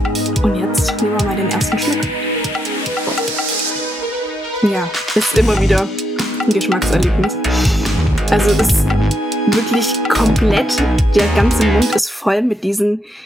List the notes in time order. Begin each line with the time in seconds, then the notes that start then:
Already playing: G#2 G#3 B3 D#4 B4 D#5 G#5, riser
0.05 G#4, low woodblock
0.15 D#5, open hi-hat
0.26 G#4, closed hi-hat
0.36 B4, kick, closed hi-hat
0.47 D#4
0.57 D#4
0.67 A#4
0.78 D#4, kick, closed hi-hat
0.88 D#4, low woodblock
0.98 G#4, closed hi-hat
1.09 D#4
1.19 D#4, kick, closed hi-hat
1.40 D#4
1.51 closed hi-hat
1.61 D#4, kick, closed hi-hat
1.72 D#4, low woodblock
1.82 B4, open hi-hat
1.93 D#4, closed hi-hat
2.03 C#4 B4, kick, closed hi-hat
2.13 D#4
2.24 D#4
2.34 A#4
2.44 D#4, kick, closed hi-hat
2.55 D#4, low woodblock
2.65 G#4, closed hi-hat
2.76 D#4
2.86 B4, kick, closed hi-hat
2.97 D#4, low woodblock
3.07 D#4
3.18 A#4, closed hi-hat, low woodblock
3.28 D#4, kick, closed hi-hat
3.38 D#4, low woodblock
3.49 G#4, open hi-hat
3.59 D#4, closed hi-hat
3.70 B4
3.80 D#4
3.90 D#4
4.01 A#4
4.11 B4
4.22 D#4
4.32 D#4
4.43 A#4
4.53 B4
4.63 D#4
4.74 B4
4.84 D#4
4.94 B4, snare
5.05 D#4, snare
5.15 B4
5.22 D#4, snare
5.36 G#1 B3 D#4 G#4, kick, closed hi-hat, crash
5.57 low woodblock
5.78 closed hi-hat
5.96 B4, closed hi-hat
6.19 snare, closed hi-hat
6.29 G#5
6.40 low woodblock
6.51 closed hi-hat
6.61 closed hi-hat
6.72 low woodblock
6.82 G#1, open hi-hat
6.93 closed hi-hat
7.03 kick, closed hi-hat
7.24 low woodblock
7.44 B1, closed hi-hat
7.65 G#1, kick, closed hi-hat
7.86 snare, closed hi-hat
7.97 D#2
8.07 kick
8.18 G#1, closed hi-hat
8.28 closed hi-hat
8.49 open hi-hat
8.59 B1, closed hi-hat, low woodblock
8.69 G#1, kick, closed hi-hat
8.90 low woodblock
9.11 closed hi-hat
9.32 closed hi-hat
9.53 snare, closed hi-hat
9.74 low woodblock
9.84 closed hi-hat
9.94 closed hi-hat
10.05 low woodblock
10.15 G#1, open hi-hat
10.26 closed hi-hat
10.36 kick, closed hi-hat
10.57 low woodblock
10.78 B1, closed hi-hat
10.98 kick, closed hi-hat
11.19 D#2, snare, closed hi-hat
11.40 kick
11.51 closed hi-hat
11.61 D2, closed hi-hat
11.82 open hi-hat
11.93 closed hi-hat, low woodblock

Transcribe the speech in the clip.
Und jetzt nehmen wir mal den ersten Schluck. Ja, ist immer wieder ein Geschmackserlebnis. Also ist wirklich komplett, der ganze Mund ist voll mit diesen